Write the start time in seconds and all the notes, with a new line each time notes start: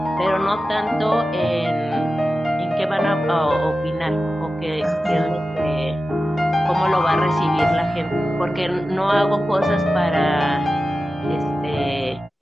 Already playing: D#2 D#3 A#3 D#4 G5 G#5
0.05 A#5
0.17 C6
0.26 D6
0.34 D#6
0.41 D6
0.49 C6
0.57 A#5
0.65 G#5
0.75 G5
0.87 D#3 A#3 D#4 F5
1.12 D5
1.39 A#2 D#5
1.64 F5
1.92 D#3 A#3 D#4 G5
2.18 D#5
2.45 F5
2.71 D#5
2.99 D#3 A#3 D#4 D5
3.23 A#4
3.47 D#2 C5
4.06 D#3 G#3 D#4
4.81 D#5
5.05 D#3 G#3 D#4 F5
5.57 D#2 D#5
6.09 D#3 G#3 F4
6.37 F5
6.53 G5
6.66 G#5
6.75 A#5
6.85 C6
6.93 D6
7.01 D#6
7.09 D#3 G#3 F4 D6
7.19 C6
7.28 A#5
7.37 G#5
7.48 G5
7.59 A#1 F5
8.10 D3 G#3 F4
9.09 D3 G#3 F4 D#5
9.62 F2 D5
9.86 D#5
10.13 D3 G#3 F4 F5
10.41 G#5
10.66 G5
11.23 D3 G#3 F4
11.73 A#1 F5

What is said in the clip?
pero no tanto en, en qué van a, a opinar o qué, qué es lo que, cómo lo va a recibir la gente porque no hago cosas para este